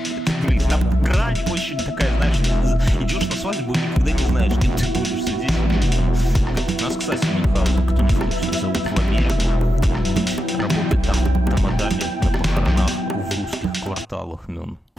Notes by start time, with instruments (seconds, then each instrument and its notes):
Already playing: analog synth pad B3 E4 E5, synth texture E4 E5
0.05 closed hi-hat
0.27 snare, closed hi-hat
0.48 wobble bass B1, kick, high conga
0.60 closed hi-hat
0.70 closed hi-hat
0.81 low conga
0.92 low conga
1.04 high conga
1.13 wobble bass E1, kick, closed hi-hat
1.35 closed hi-hat
1.46 closed hi-hat, low conga
1.57 closed hi-hat
1.79 closed hi-hat, high conga
2.00 wobble bass A1, snare, closed hi-hat
2.22 snare, high conga
2.34 wobble bass E1, closed hi-hat
2.44 closed hi-hat
2.87 wobble bass E1, synth texture F#4, kick, closed hi-hat
3.09 closed hi-hat
3.21 closed hi-hat, low conga
3.31 closed hi-hat
3.53 closed hi-hat
3.74 snare, closed hi-hat
3.96 wobble bass B1, kick, high conga
4.08 closed hi-hat
4.18 closed hi-hat
4.29 low conga
4.39 low conga
4.51 high conga
4.61 wobble bass E1, kick, closed hi-hat
4.83 closed hi-hat
4.95 closed hi-hat, low conga
5.05 closed hi-hat
5.27 closed hi-hat, high conga
5.48 wobble bass A1, snare, closed hi-hat
5.70 snare, high conga
5.82 wobble bass E1, closed hi-hat
5.92 closed hi-hat
6.35 wobble bass E1, analog synth pad F#3, synth texture E5, kick, closed hi-hat, high bongo
6.47 cross-stick
6.57 closed hi-hat, high bongo
6.68 closed hi-hat, low conga
6.79 closed hi-hat
6.90 high bongo
7.01 closed hi-hat
7.12 cross-stick, high bongo
7.22 snare, closed hi-hat
7.44 wobble bass B1, kick, high bongo, high conga
7.56 closed hi-hat
7.66 closed hi-hat, high bongo
7.77 low conga
7.88 low conga
7.99 high bongo, high conga
8.09 wobble bass E1, kick, closed hi-hat
8.21 cross-stick, high bongo
8.31 closed hi-hat
8.42 closed hi-hat, low conga
8.52 closed hi-hat, high bongo
8.75 closed hi-hat, high bongo, high conga
8.86 cross-stick
8.96 wobble bass A1, snare, closed hi-hat
9.08 high bongo
9.18 snare, high conga
9.30 wobble bass E1, closed hi-hat, high bongo
9.40 closed hi-hat
9.61 high bongo
9.82 wobble bass E1, synth texture G5, kick, closed hi-hat, high bongo
9.95 cross-stick
10.05 closed hi-hat
10.16 closed hi-hat, high bongo, low conga
10.27 closed hi-hat
10.38 high bongo
10.48 closed hi-hat
10.60 cross-stick
10.70 snare, closed hi-hat, high bongo
10.91 wobble bass B1, kick, high bongo, high conga
11.04 closed hi-hat
11.14 closed hi-hat
11.25 high bongo, low conga
11.35 low conga
11.47 high bongo, high conga
11.57 wobble bass E1, kick, closed hi-hat
11.69 cross-stick
11.79 closed hi-hat, high bongo
11.91 closed hi-hat, low conga
12.01 closed hi-hat, high bongo
12.22 kick, closed hi-hat, high conga
12.34 cross-stick, high bongo
12.44 wobble bass F#1, snare, closed hi-hat
12.56 high bongo
12.65 wobble bass B1, cross-stick, snare, high conga
12.77 closed hi-hat, high conga
12.88 closed hi-hat, high bongo
13.10 high bongo
13.31 analog synth pad B3 E4, synth texture E4 E5, closed hi-hat, high bongo
13.53 closed hi-hat, high bongo
13.64 low conga
13.75 closed hi-hat
13.86 high bongo
13.96 closed hi-hat